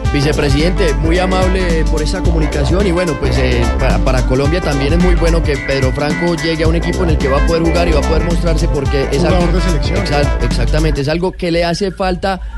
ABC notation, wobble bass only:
X:1
M:4/4
L:1/16
Q:"Swing 16ths" 1/4=109
K:Ephr
V:1 name="Wobble bass" clef=bass
z A,,,2 z4 A,,,4 z4 z | A,,,2 C,,3 z2 C,,4 z4 z | z A,,,2 z12 z | A,,,2 C,,3 z2 C,,4 z4 z |
z A,,,2 z4 A,,,4 z4 z |]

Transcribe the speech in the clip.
Vicepresidente, muy amable por esa comunicación y bueno, pues eh, para, para Colombia también es muy bueno que Pedro Franco llegue a un equipo en el que va a poder jugar y va a poder mostrarse porque es Jugador algo de selección. Exact- exactamente, es algo que le hace falta